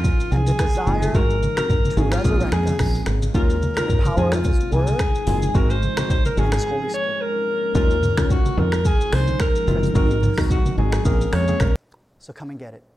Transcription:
Already playing: F3 G#3 D#4 F4
0.04 kick, low conga, shaker
0.20 shaker
0.32 C2 G#4, shaker
0.47 high conga, shaker
0.59 finger snap, kick, cross-stick, shaker
0.75 shaker
0.86 F#1 G#3 C4 D#4 F4, high conga, low conga, shaker
1.02 high conga, shaker
1.14 G#1 F#3 G#3 C4 D#4 F#4 A#4, kick, shaker
1.30 shaker
1.42 high conga, shaker
1.57 G#3 C4 D#4 F#4 A#4, finger snap, cross-stick, high conga, shaker
1.70 kick, mid tom, low conga, shaker
1.85 high conga, shaker
1.97 G#1 G#3 C4 D#4 F#4 G#4, high conga, low conga, shaker
2.12 F4, finger snap, cross-stick, shaker
2.24 A#1 C#3 A#3 C4 C#4 G#4, kick, low conga, shaker
2.40 shaker
2.52 F2 G#4, finger snap, cross-stick, shaker
2.67 high conga, shaker
2.79 A#1, finger snap, kick, cross-stick, shaker
2.95 shaker
3.06 G#1, finger snap, cross-stick, high conga, low conga, shaker
3.22 high conga, shaker
3.34 D#2 D#3 F#3 A#3 C#4 D#4 F4 F#4 A#4, kick, shaker
3.50 shaker
3.62 high conga, shaker
3.77 F#3 C#4 D#4 F4 A#4, finger snap, cross-stick, high conga, shaker
3.90 kick, mid tom, low conga, shaker
4.05 high conga, shaker
4.17 F2 F3 G#3 C4 D#4 F4 G#4, high conga, low conga, shaker
4.32 F4, finger snap, cross-stick, shaker
4.45 kick, low conga, shaker
4.60 shaker
4.72 C2 G#4, shaker
4.87 high conga, shaker
4.99 finger snap, kick, cross-stick, shaker
5.15 shaker
5.27 F#1 G#3 C4 D#4 F4, open hi-hat, high conga, low conga, shaker
5.42 high conga, shaker
5.54 G#1 F#3 G#3 C4 D#4 F#4 A#4, kick, shaker
5.70 C5, shaker
5.83 high conga, shaker
5.97 G#3 C4 D#4 F#4, finger snap, cross-stick, high conga, shaker
6.10 C5, kick, low conga, shaker
6.25 A#4, high conga, shaker
6.37 G#1 G#3 C4 D#4 F#4 G#4, high conga, low conga, shaker
6.52 finger snap, cross-stick, shaker
6.65 A#3 C#4
6.94 C#5
7.21 A#4
7.75 D#2 D#3 F#3 A#3 C#4 D#4 F4 F#4 A#4, kick, shaker
7.90 shaker
8.03 mid tom, high conga, shaker
8.17 F#3 C#4 D#4 F4, finger snap, kick, cross-stick, high conga, shaker
8.30 F#4, kick, low conga, shaker
8.46 high conga, shaker
8.57 F2 F3 G#3 C4 D#4 F4 A#4, high conga, low conga
8.72 finger snap, cross-stick, shaker
8.85 G#4, kick, shaker
9.01 shaker
9.12 C2 C5, finger snap, cross-stick, open hi-hat
9.27 high conga, shaker
9.40 A#4, finger snap, kick, cross-stick, shaker
9.55 shaker
9.67 F#1 G#3 C4 D#4 F4, high conga, low conga, shaker
9.83 high conga, shaker
9.95 G#1 F#3 G#3 C4 D#4 F#4 A#4, kick, shaker
10.11 shaker
10.23 mid tom, high conga, shaker
10.38 G#3 C4 D#4 F#4, finger snap, kick, cross-stick, high conga, shaker
10.50 F#4, kick, low conga, shaker
10.66 high conga, shaker
10.78 G#1 G#3 C4 D#4 F#4 G#4, high conga, low conga
10.92 finger snap, cross-stick, shaker
11.05 A#1 C#3 A#3 C4 C#4 G#4 A#4, kick, shaker
11.21 shaker
11.33 F2 C#5, finger snap, cross-stick, open hi-hat
11.48 A#3 C4 C#4 G#4, high conga, shaker
11.60 A#1 A#4, finger snap, kick, cross-stick, shaker

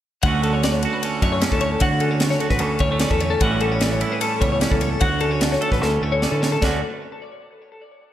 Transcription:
0.23 D2 D3 A3 C#4 F#5, kick, ride
0.28 F#4
0.43 C#4 A4, ride
0.53 C#5
0.63 D3 D5, snare, ride
0.73 C#5
0.83 F#4 A4, ride
0.93 B4
1.02 C#4 A4, ride
1.22 F#2 A2 A3 C#5, kick, ride
1.32 C#5
1.41 C#4 D5, snare, ride
1.51 D2 A4, kick
1.61 C#5, ride
1.72 A4
1.80 D2 D3 F#4 F#5, kick, ride
2.00 C#4 A4, ride
2.11 C#5
2.20 D3 D5, snare, ride
2.30 C#5, snare
2.40 F#4 A4, ride
2.50 A1 B4, kick, snare
2.59 D2 C#4 A4, ride
2.79 D2 A2 G3 C#5, kick, ride
2.91 A3 C#5
2.99 C#4 D5, snare, ride
3.10 E2 A4, kick
3.20 C#5, ride
3.30 A4
3.40 A1 A2 E3 G3 C#4 F#5, kick, ride
3.44 F#4
3.60 C#4 A4, ride
3.72 C#5
3.81 E3 D5, snare, ride
3.92 C#5
4.01 E4 A4, ride
4.12 B4
4.21 C#4 A4, ride
4.41 C#2 E2 G3 C#5, kick, ride
4.52 C#5
4.61 C#4 D5, snare, ride
4.71 C#2 A4, kick
4.81 C#5, ride
4.90 A4
5.00 D2 F#4 F#5, kick, ride
5.20 C#4 A4, ride
5.31 C#5
5.40 D3 D5, snare, ride
5.52 C#5, snare
5.61 A4, ride
5.72 A1 B4, kick, snare
5.81 D2 C#4 A4, snare
6.02 D2 A2 A3 C#5
6.12 C#5
6.22 C#4 D5, snare
6.31 D3 A4
6.42 C#5, snare
6.52 A4
6.62 D2 D3 A3 C#4 F#4 D5, kick, snare, crash

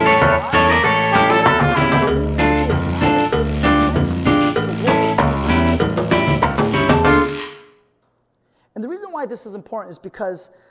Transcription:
Already playing: A1 C#4 E4 A4
0.06 A4 C#5, high conga, short guiro
0.21 E2, cowbell, low conga
0.52 E2 C#4 E4 A4 C#5, cowbell, high conga, short guiro
0.68 A#4 D5, short guiro
0.84 A1 A4 C#5, cowbell
1.12 C#4 E4 G4 A4, cowbell, high conga, short guiro
1.30 A4, high timbale, short guiro
1.40 A4, high timbale
1.45 E2, cowbell, low conga
1.60 F4, low conga, low timbale
1.71 E4, low timbale
1.76 A1 C#4 E4 G4, cowbell, low conga, short guiro
1.81 low timbale
1.92 low conga, low timbale, short guiro
2.02 low timbale
2.07 D2, cowbell
2.25 high conga
2.38 D4 F4 A4, high conga, short guiro
2.55 short guiro
2.70 F2, cowbell, high conga, low conga, long guiro
2.86 high conga
3.01 A1 D4 F4 A4, high conga, low conga, short guiro
3.16 short guiro
3.32 D2, cowbell
3.49 high conga
3.63 D4 F4 G4, high conga, short guiro
3.79 high conga, short guiro
3.94 F2, cowbell, high conga, low conga, long guiro
4.10 high conga
4.25 A1 D4 F4 G4, high conga, low conga, low timbale, short guiro
4.41 short guiro
4.56 A1, cowbell, long guiro
4.73 high conga
4.87 C#4 E4 A4, high conga, short guiro
5.02 short guiro
5.18 C#2, cowbell, high conga, low conga, long guiro
5.49 E2 C#4 E4 G4, high conga, short guiro
5.65 short guiro
5.80 A1, cowbell, high conga, long guiro
5.97 high conga
6.11 C#4 E4 G4, high conga, high timbale, short guiro
6.27 low conga, short guiro
6.42 C#2, cowbell, low conga, long guiro
6.58 A2, low conga, low timbale
6.72 G2 C#4 E4 G4 C#5, low conga, short guiro
6.88 E2 A5, low conga, low timbale, short guiro
7.04 D2 D4 F4 A4, low conga, low timbale, long guiro

